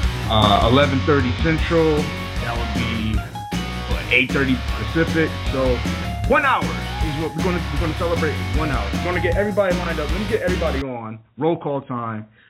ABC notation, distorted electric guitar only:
X:1
M:4/4
L:1/8
Q:1/4=155
K:Gb
V:1 name="Distorted electric guitar" clef=bass
[C,G,C] [D,,A,,] [D,,A,,D,] [G,,D,G,]4 [C,G,C] | [D,,A,,D,]2 [G,,D,G,]2 [C,G,C] [D,,A,,D,] [_F,,C,_F,] [D,,A,,] | z2 [C,G,C]2 [A,,E,A,] z [D,,A,,D,]2 | [D,,A,,D,]2 [G,,D,G,]2 [C,G,C] [D,,A,,D,] [_F,,C,_F,] [D,,A,,] |
z2 [C,G,C]2 [A,,E,A,] z [D,,A,,D,]2 | [D,,A,,D,]2 [G,,D,G,]2 [C,G,C] [D,,A,,D,] [_F,,C,_F,] [D,,A,,] | z2 [C,G,C]2 [A,,E,A,] z [D,,A,,D,]2 |]